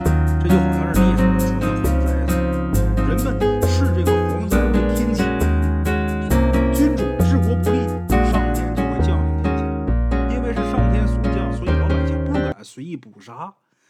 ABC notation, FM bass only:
X:1
M:4/4
L:1/8
Q:1/4=134
K:Ebm
V:1 name="FM bass" clef=bass
E,,4 A,,,4 | D,,4 A,,,4 | F,,4 B,,,4 | E,,4 =C,,4 |
F,,4 B,,,4 | E,,4 B,,,4 | B,,,4 E,,4 |]